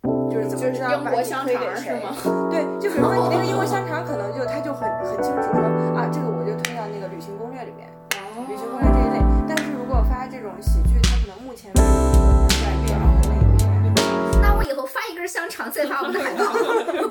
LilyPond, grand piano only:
\new Staff \with { instrumentName = "Grand piano" } { \time 4/4 \key c \lydian \tempo 4 = 82 << { r1 | r4. d''8 e''8 <e'' a''>16 <fis' d''>16 <d' b' fis''>16 <a' g''>16 a''8 | r1 | r1 |
r1 | } \\ { <c c' d' e' a'>2. <fis cis' e' gis' ais'>4 | <b, b d' e' fis' a'>2.~ <b, b d' e' fis' a'>8 <e b d' fis' g' a'>8~ | <e b d' fis' g' a'>2.~ <e b d' fis' g' a'>8 r8 | <d a c' e' g'>2. r4 |
<c c' d' e' a'>2. <fis cis' e' gis' ais'>4 | } >> }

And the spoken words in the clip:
就是怎么就是知道把你英国香推给谁肠是吗？对，就比如说你那个英国香肠，可能就他就很很清楚说啊，这个我就推到那个旅行攻略里面，哦旅行攻略这一类。但是如果发这种喜剧，它可能目前没有一个那样快别的专门的类哦别。那我以后发一根香肠，再发我们的海报。